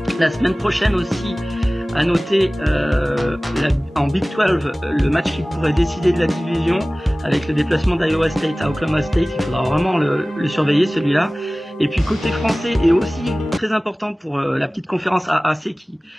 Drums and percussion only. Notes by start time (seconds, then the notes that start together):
0.08 snare
0.34 closed hi-hat
0.47 closed hi-hat
0.60 closed hi-hat
0.85 kick, closed hi-hat
0.98 closed hi-hat
1.11 snare
1.37 closed hi-hat
1.50 closed hi-hat
1.63 kick, closed hi-hat
1.89 closed hi-hat
2.02 closed hi-hat
2.15 snare
2.40 closed hi-hat
2.53 closed hi-hat
2.66 kick, closed hi-hat
2.92 kick, closed hi-hat
3.05 closed hi-hat
3.18 clap
3.44 clap
3.57 clap
3.70 kick, closed hi-hat
3.96 closed hi-hat
4.09 closed hi-hat
4.22 snare
4.48 closed hi-hat
4.61 closed hi-hat
4.74 closed hi-hat
4.99 kick, closed hi-hat
5.12 closed hi-hat
5.26 snare
5.51 closed hi-hat
5.64 closed hi-hat
5.77 kick, closed hi-hat
6.03 closed hi-hat
6.16 closed hi-hat
6.29 snare
6.55 closed hi-hat
6.67 closed hi-hat
6.81 closed hi-hat
7.06 kick, closed hi-hat
7.19 closed hi-hat
7.32 snare
7.58 closed hi-hat
7.71 closed hi-hat
7.84 kick, closed hi-hat
8.10 closed hi-hat
8.23 closed hi-hat
8.36 snare
8.62 closed hi-hat
8.74 closed hi-hat
8.88 closed hi-hat
9.13 kick, closed hi-hat
9.26 closed hi-hat
9.39 snare
9.65 closed hi-hat
9.78 closed hi-hat
11.98 kick, crash
12.24 closed hi-hat
12.49 snare, clap, closed hi-hat
12.75 kick, closed hi-hat
13.01 closed hi-hat
13.27 closed hi-hat
13.53 snare, clap, closed hi-hat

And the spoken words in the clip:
La semaine prochaine aussi, à noter euh, la, en Big 12 le match qui pourrait décider de la division avec le déplacement d'Iowa State à Oklahoma State. Il faudra vraiment le, le surveiller celui-là. Et puis côté français est aussi très important pour euh, la petite conférence AAC qui